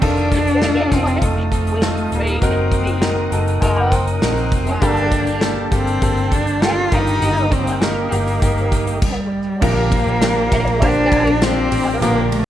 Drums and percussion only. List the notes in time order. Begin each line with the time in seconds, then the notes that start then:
0.02 kick, crash
0.17 closed hi-hat
0.32 kick, closed hi-hat
0.47 closed hi-hat
0.62 snare
0.92 kick, snare, closed hi-hat
1.07 closed hi-hat
1.22 kick, closed hi-hat
1.52 kick, closed hi-hat
1.67 closed hi-hat
1.82 snare
1.97 closed hi-hat
2.12 closed hi-hat
2.27 closed hi-hat
2.42 kick, closed hi-hat
2.72 kick, closed hi-hat
2.87 closed hi-hat
3.02 snare
3.32 closed hi-hat
3.47 closed hi-hat
3.62 kick, closed hi-hat
3.92 kick, closed hi-hat
4.07 closed hi-hat
4.22 snare
4.37 closed hi-hat
4.52 kick, closed hi-hat
4.67 closed hi-hat
4.82 kick, closed hi-hat
4.97 closed hi-hat
5.12 kick, closed hi-hat
5.27 closed hi-hat
5.41 snare
5.72 kick, snare, closed hi-hat
5.87 closed hi-hat
6.02 kick, closed hi-hat
6.17 closed hi-hat
6.32 kick, closed hi-hat
6.47 closed hi-hat
6.62 snare
6.92 kick, closed hi-hat
7.07 closed hi-hat
7.22 closed hi-hat
7.37 closed hi-hat
7.52 kick, closed hi-hat
7.67 closed hi-hat
7.82 snare
8.12 closed hi-hat
8.27 closed hi-hat
8.42 kick, closed hi-hat
8.57 closed hi-hat
8.72 kick, closed hi-hat
8.87 closed hi-hat
9.02 kick, crash
9.62 kick, crash
9.92 kick, ride
10.22 snare, ride
10.52 kick, snare, ride
10.67 ride
10.82 kick, ride
11.12 kick, ride
11.27 ride
11.42 snare, ride
11.72 open hi-hat, ride
12.02 hi-hat pedal, ride
12.32 ride